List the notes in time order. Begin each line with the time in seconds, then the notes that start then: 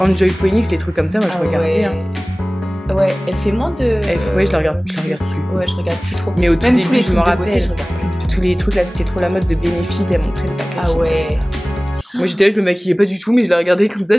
Already playing: F#3 B3 E4 F#4, downlifter
0.05 E2
0.28 snare, clap
0.40 E2 F#3 B3 E4 G#4
0.51 E2 F#3 B3 E4 G#4
0.98 F#2
1.10 F#3
1.22 snare, clap
1.45 F#2 F#3 A3 C#4 G#4
1.92 F#2 E5
2.16 F#5, snare, clap
2.27 F#2
2.39 F#2 F#3 A3 C#4 G#4 B5
2.62 F#3 G#3 C#4 G#4
2.86 C#2
2.97 C#3 F#3 G#3 C#4 G#4
3.09 snare, clap
3.32 C#2 F#3 G#3 C#4 G#4
3.79 C#2
4.03 snare, clap
4.14 C#2 F#3 G#3 C#4 B4
4.26 C#2 F#3 G#3 C#4 G#4
4.73 F#2
4.85 F#3
4.97 snare, clap
5.20 F#2 F#3 A3 C#4 G#4
5.67 F#2 B5
5.90 A5, snare, clap
6.02 F#2
6.14 F#2 F#3 A3 C#4 G#4 F#5
6.37 F#3 B3 E4 F#4 G#4 B4 E5 G#5, kick, closed hi-hat
6.49 closed hi-hat
6.61 E2, closed hi-hat
6.72 E3 F#3 B3 E4 G#4, closed hi-hat
6.84 snare, clap, closed hi-hat
6.96 closed hi-hat
7.07 E2 F#3 B3 E4 G#4, kick, closed hi-hat
7.19 closed hi-hat
7.31 closed hi-hat
7.43 closed hi-hat
7.54 E2, kick, closed hi-hat
7.66 closed hi-hat
7.78 snare, clap, closed hi-hat
7.90 E2 F#3 B3 E4 G#4, closed hi-hat
8.01 E2 F#3 B3 E4 G#4, closed hi-hat
8.13 closed hi-hat
8.25 A3 C#5 G#5, kick, closed hi-hat
8.37 closed hi-hat
8.48 F#2, closed hi-hat
8.60 F#3, kick, closed hi-hat
8.71 snare, clap, closed hi-hat
8.83 closed hi-hat
8.95 F#2 F#3 A3 C#4 G#4, kick, closed hi-hat
9.07 closed hi-hat
9.18 closed hi-hat
9.30 closed hi-hat
9.42 F#2, kick, closed hi-hat
9.54 closed hi-hat
9.65 snare, clap, closed hi-hat
9.77 F#2, closed hi-hat
9.89 F#2 F#3 A3 C#4 G#4, closed hi-hat
10.00 closed hi-hat
10.12 F#3 G#3 C#4 G#4, kick, closed hi-hat
10.24 closed hi-hat
10.36 C#2, closed hi-hat
10.47 C#3 F#3 G#3 C#4 G#4, closed hi-hat
10.59 snare, clap, closed hi-hat
10.71 closed hi-hat
10.82 C#2 F#3 G#3 C#4 G#4, kick, closed hi-hat
10.94 closed hi-hat
11.06 closed hi-hat
11.18 closed hi-hat
11.29 C#2, kick, closed hi-hat
11.41 closed hi-hat
11.53 snare, clap, closed hi-hat
11.64 C#2 F#3 G#3 C#4 G#4, closed hi-hat
11.76 C#2 F#3 G#3 C#4 G#4, closed hi-hat
11.88 closed hi-hat